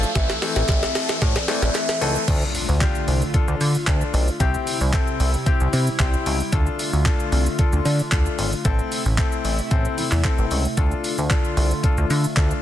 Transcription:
Already playing: analog synth pad F3 D4 A4, soft synth lead F5, riser
0.03 shaker
0.15 analog synth bass A1, grand piano E3 A3 C4 A4, analog synth pad E3 C4, soft synth lead E5, kick, snare, closed hi-hat, shaker
0.30 snare, shaker
0.42 grand piano E3 A3 C4 A4, soft synth lead E5, snare, open hi-hat, shaker
0.56 analog synth bass A1, snare, shaker
0.69 analog synth bass A1, soft synth lead E5, kick, snare, clap, closed hi-hat, shaker
0.83 snare, shaker
0.95 snare, open hi-hat, shaker
1.09 snare, shaker
1.22 analog synth bass A2, soft synth lead D5, kick, snare, closed hi-hat, shaker
1.36 snare, shaker
1.48 grand piano E3 A3 C4 A4, soft synth lead D5, snare, open hi-hat, shaker
1.62 analog synth bass A1, snare, shaker
1.75 soft synth lead E5, snare, clap, closed hi-hat, shaker
1.89 snare, shaker
2.01 analog synth bass C#2, grand piano E3 A3 C4 A4, soft synth lead A5, open hi-hat, shaker
2.16 shaker
2.28 analog synth bass D2, analog synth pad D3 A3 F4, grand piano D4 F4 A4, kick, closed hi-hat, crash, impact, shaker
2.42 shaker
2.55 open hi-hat, shaker
2.69 analog synth bass D2, shaker
2.81 grand piano D4 F4 G4, kick, clap, closed hi-hat, shaker
2.95 shaker
3.08 analog synth bass C2, open hi-hat, shaker
3.22 shaker
3.34 grand piano D4 F4 A4, kick, closed hi-hat, shaker
3.48 analog synth bass D2, shaker
3.61 analog synth bass D3, open hi-hat, shaker
3.75 shaker
3.87 analog synth bass D2, grand piano D4 F4 A4, kick, clap, closed hi-hat, shaker
4.01 shaker
4.14 analog synth bass B1, open hi-hat, shaker
4.28 shaker
4.40 analog synth bass C2, analog synth pad C3 G3 E4, grand piano C4 E4 G4, kick, closed hi-hat, shaker
4.54 shaker
4.67 open hi-hat, shaker
4.81 analog synth bass C2, shaker
4.93 grand piano C4 E4 A4, kick, clap, closed hi-hat, shaker
5.08 shaker
5.20 analog synth bass C2, open hi-hat, shaker
5.34 shaker
5.46 grand piano C4 E4 G4, kick, closed hi-hat, shaker
5.60 analog synth bass C2, shaker
5.73 analog synth bass C3, open hi-hat, shaker
5.87 shaker
5.99 analog synth bass C2, grand piano C4 E4 G4 C6, kick, clap, closed hi-hat, shaker
6.14 shaker
6.26 analog synth bass C#2, grand piano G5, open hi-hat, shaker
6.40 shaker
6.52 analog synth bass D2, analog synth pad D3 A3 F4, grand piano D4 F4 A4, kick, closed hi-hat, shaker
6.67 shaker
6.79 open hi-hat, shaker
6.93 analog synth bass D2, shaker
7.06 grand piano D4 F4 A4, kick, clap, closed hi-hat, shaker
7.20 shaker
7.32 analog synth bass C2, open hi-hat, shaker
7.46 shaker
7.59 grand piano D4 F4 A4, kick, closed hi-hat, shaker
7.73 analog synth bass D2, shaker
7.85 analog synth bass D3, open hi-hat, shaker
8.00 shaker
8.12 analog synth bass D2, grand piano D4 F4 A4, kick, clap, closed hi-hat, shaker
8.26 shaker
8.38 analog synth bass G#1, open hi-hat, shaker
8.53 shaker
8.65 analog synth bass A1, analog synth pad C3 A3 E4, grand piano C4 E4 A4, kick, closed hi-hat, shaker
8.79 shaker
8.92 open hi-hat, shaker
9.06 analog synth bass A1, shaker
9.18 grand piano C4 E4 A4, kick, clap, closed hi-hat, shaker
9.32 shaker
9.45 analog synth bass A1, open hi-hat, shaker
9.59 shaker
9.71 analog synth bass A1, grand piano C4 E4 A4, kick, closed hi-hat, shaker
9.85 shaker
9.98 analog synth bass E2, open hi-hat, shaker
10.12 analog synth bass E2, clap, shaker
10.24 grand piano C4 E4 A4, kick, clap, closed hi-hat, shaker
10.38 analog synth bass A1, shaker
10.51 analog synth bass C#2, open hi-hat, shaker
10.65 shaker
10.77 analog synth bass D2, analog synth pad D3 A3 F4, grand piano D4 F4 A4, kick, closed hi-hat, shaker
10.92 shaker
11.04 open hi-hat, shaker
11.18 analog synth bass D2, shaker
11.30 grand piano D4 F4 A4, kick, clap, closed hi-hat, shaker
11.45 shaker
11.57 analog synth bass C2, open hi-hat, shaker
11.71 shaker
11.83 grand piano D4 F4 A4, kick, closed hi-hat, shaker
11.98 analog synth bass D2, shaker
12.10 analog synth bass D3, open hi-hat, shaker
12.24 shaker
12.37 analog synth bass D2, grand piano D4 F4 A4, kick, clap, closed hi-hat, shaker
12.51 shaker

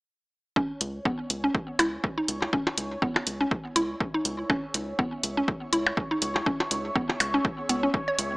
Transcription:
0.56 analog synth pad C#4, synth arpeggio sound C#4, synth texture C#5, kick
0.63 analog synth pad G#4
0.81 analog synth bass C#2, analog synth pad E5 G#5, closed hi-hat
1.05 synth arpeggio sound B3, kick
1.30 analog synth bass C#2, closed hi-hat
1.44 synth arpeggio sound C#4
1.55 kick
1.79 analog synth bass C#2, synth arpeggio sound E4, closed hi-hat, percussion blips
2.04 kick
2.18 synth arpeggio sound D#4
2.28 analog synth bass C#2, closed hi-hat
2.42 percussion blips
2.53 synth arpeggio sound C#4, kick
2.67 percussion blips
2.78 analog synth bass C#2, closed hi-hat
3.02 synth arpeggio sound B3, kick
3.16 percussion blips
3.27 analog synth bass C#2, closed hi-hat
3.41 synth arpeggio sound C#4
3.51 kick
3.76 analog synth bass C#2, synth arpeggio sound E4, closed hi-hat
4.00 kick
4.14 synth arpeggio sound D#4
4.25 analog synth bass C#2, closed hi-hat
4.50 synth arpeggio sound C#4, kick, percussion blips
4.74 analog synth bass C#2, analog synth pad C#6, closed hi-hat
4.99 synth arpeggio sound B3, kick
5.23 analog synth bass C#2, closed hi-hat
5.37 synth arpeggio sound C#4
5.48 kick
5.73 analog synth bass C#2, synth arpeggio sound E4, closed hi-hat
5.87 percussion blips
5.97 kick
6.11 synth arpeggio sound D#4
6.22 analog synth bass C#2, closed hi-hat
6.36 percussion blips
6.46 synth arpeggio sound C#4, kick
6.60 percussion blips
6.71 analog synth bass C#2, closed hi-hat
6.96 synth arpeggio sound B3, kick
7.10 percussion blips
7.20 analog synth bass C#2, closed hi-hat, percussion blips
7.34 synth arpeggio sound C#4
7.45 kick
7.69 analog synth bass C#2, synth arpeggio sound B3, closed hi-hat
7.83 synth arpeggio sound C#4
7.94 kick
8.08 synth arpeggio sound C#5
8.19 analog synth bass C#2, closed hi-hat

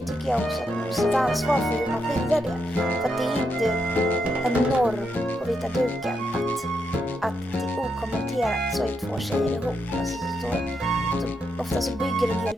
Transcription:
0.08 tine electric piano D#2, cowbell, high conga, long guiro
0.37 trombone F#2, nylon-string guitar D#4 F#4 A#4, accordion D#5, cowbell, high conga, short guiro
0.52 short guiro
0.67 trombone F#2, tine electric piano A#2, accordion C#5, cowbell, high conga, long guiro
0.97 trombone F#2, tine electric piano A#2, nylon-string guitar D#4 F#4 G#4, accordion D#5, cowbell, high conga, low timbale, short guiro
1.11 short guiro
1.26 tine electric piano D#2, trombone F#2, accordion D#5, cowbell, high conga, long guiro
1.42 trombone A#2, accordion F#5
1.56 nylon-string guitar D#4 F#4 A#4, cowbell, high conga, short guiro
1.71 short guiro
1.85 tine electric piano A#2, trombone D#3, accordion A#5, cowbell, high conga, long guiro
2.03 trombone D#3, accordion A#5
2.15 tine electric piano A#2, nylon-string guitar D#4 F#4 A#4, cowbell, high conga, low conga, short guiro
2.30 short guiro
2.45 tine electric piano F2, cowbell, high conga, long guiro
2.75 trombone A2, nylon-string guitar C4 F4 A4, accordion F5, cowbell, high conga, short guiro
2.90 short guiro
3.05 trombone A2, tine electric piano C3, accordion D#5, cowbell, high conga, long guiro
3.34 trombone A2, tine electric piano C3, nylon-string guitar C4 F4 C5, accordion F5, cowbell, high conga, short guiro
3.50 trombone A2, accordion F5, short guiro
3.65 tine electric piano F2, cowbell, high conga, long guiro
3.95 nylon-string guitar C4 F4 A4, cowbell, high conga, short guiro
4.10 short guiro
4.24 tine electric piano C3, cowbell, high conga, high timbale, long guiro
4.35 high timbale
4.46 high timbale
4.54 tine electric piano C3, nylon-string guitar C4 F4 A4, cowbell, low conga, low timbale, short guiro
4.65 low timbale
4.70 low conga, short guiro
4.75 low timbale
4.84 tine electric piano A#2, cowbell, high conga, long guiro
5.00 accordion A#4
5.14 nylon-string guitar C#4 F4 A#4, accordion C#5, cowbell, high conga, short guiro
5.28 short guiro
5.43 tine electric piano F2, accordion D#5, cowbell, high conga, long guiro
5.73 tine electric piano C#3, nylon-string guitar C#4 F4 A#4, accordion F5, cowbell, high conga, low timbale, short guiro
5.88 short guiro
6.03 tine electric piano A#2, accordion G#5, cowbell, high conga, long guiro
6.19 accordion C#6
6.32 nylon-string guitar C#4 F4 G#4, accordion C#6, cowbell, high conga, short guiro
6.47 short guiro
6.63 tine electric piano F2, cowbell, high conga, long guiro
6.92 tine electric piano C#3, nylon-string guitar C#4 F4 A#4, cowbell, high conga, low conga, low timbale, short guiro
7.07 short guiro
7.23 tine electric piano F#2, cowbell, high conga, long guiro
7.51 nylon-string guitar C#4 F#4 A#4, accordion A5, cowbell, high conga, short guiro
7.55 accordion A#5
7.68 short guiro
7.83 tine electric piano C#2, cowbell, high conga, long guiro
8.12 tine electric piano A#2, nylon-string guitar C#4 F#4 A#4, accordion G#5, cowbell, high conga, low timbale, short guiro
8.27 accordion F#5, short guiro
8.42 tine electric piano C#2, accordion F5 G#5, cowbell, high conga, long guiro
8.72 nylon-string guitar C#4 F4 G#4, cowbell, high conga, short guiro
8.87 short guiro
9.02 tine electric piano G#2, cowbell, high conga, long guiro
9.18 low conga
9.31 tine electric piano F2, nylon-string guitar C#4 F4 G#4, cowbell, low conga, low timbale, short guiro
9.47 low conga, short guiro
9.62 tine electric piano A#1, cowbell, high conga, long guiro
9.89 nylon-string guitar C#4 F4 A#4, accordion A5, cowbell, high conga, short guiro
9.93 accordion A#5
10.07 short guiro
10.22 tine electric piano F2, cowbell, high conga, long guiro
10.51 tine electric piano C#2, nylon-string guitar C#4 F4 C#5, accordion G#5, cowbell, high conga, low timbale, short guiro
10.67 accordion F5, short guiro
10.80 tine electric piano A#1, accordion A#5 C#6, cowbell, high conga, long guiro
10.97 low conga
11.11 nylon-string guitar C#4 F4 G#4, cowbell, high conga, short guiro
11.26 short guiro
11.40 tine electric piano F2, cowbell, high conga, long guiro
11.70 tine electric piano C#2, nylon-string guitar C#4 F4 A#4, cowbell, high conga, low conga, short guiro
11.85 short guiro
11.99 tine electric piano F#2, accordion C#6, cowbell, high conga, long guiro
12.29 nylon-string guitar C#4 F#4 A#4, accordion A#5, cowbell, high conga, short guiro
12.46 accordion G#5, short guiro

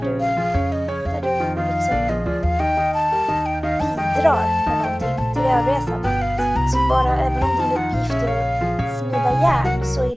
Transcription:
Already playing: upright bass A#1
0.02 grand piano C#3 C#4 C#5
0.20 flute F5
0.36 grand piano F3 F4 G#4
0.54 upright bass F2, grand piano C#3 C#4 C#5
0.72 flute D#5
0.88 grand piano C#3 C#4 C#5, flute C#5
1.05 upright bass F2, flute F5
1.22 grand piano C3 C4 C5, flute G5
1.40 grand piano D#3 D#4 F4
1.56 grand piano D#3 D#4 F4, flute F5
1.91 upright bass A#1, grand piano D3 D4 D5
2.09 grand piano F3 F4 G#4, flute D#5
2.26 upright bass D2, grand piano F3 F4 G#4, flute D5
2.43 upright bass D#2, flute F5
2.60 grand piano D#3 D#4 D#5, flute G5
2.77 grand piano D#3 D#4 D#5
2.94 flute A5
3.11 grand piano G3 G4 A#4
3.28 upright bass D#2, grand piano D#3 D#4 D#5
3.46 flute G5
3.62 grand piano D#3 D#4 D#5, flute F5
3.80 upright bass F2, flute A5
3.97 grand piano D#3 D#4 D#5, flute G5
4.15 grand piano A3 A4 C5
4.32 grand piano A3 A4 C5, flute A5
4.66 upright bass F2, grand piano D#3 D#4 D#5
4.84 grand piano A3 A4 C5, flute G5
5.01 upright bass C2, grand piano A3 A4 C5, flute F5
5.18 upright bass A#1, flute A5
5.35 grand piano D3 D4 D5, flute A#5
5.53 grand piano D3 D4 D5
5.87 grand piano F3 F4 A4
6.04 upright bass G1, grand piano B2 B3 B4, flute G5
6.22 flute F5
6.38 grand piano B2 B3 B4, flute G#5
6.55 upright bass C2, flute A#5
6.72 grand piano C3 C4 C5, flute B5
6.90 grand piano D#3 D#4 G4, flute C6
7.07 grand piano D#3 D#4 G4, flute D#5
7.26 flute G5
7.41 upright bass F2, grand piano C3 C4 C5, flute A#5
7.58 grand piano D#3 D#4 F4, flute A5
7.75 grand piano D#3 D#4 F4, flute F#5
7.93 upright bass A#1, flute F5
8.09 grand piano C#3 C#4 C#5, flute E5
8.27 grand piano C#3 C#4 C#5, flute F5
8.61 grand piano F3 F4 G#4
8.79 upright bass A#2, grand piano C#3 C#4 C#5
9.13 grand piano C#3 C#4 C#5, flute G#5
9.30 upright bass C2
9.47 grand piano D#3 D#4 D#5
9.64 grand piano F#3 F#4 A#4, flute F#5
9.81 grand piano F#3 F#4 A#4

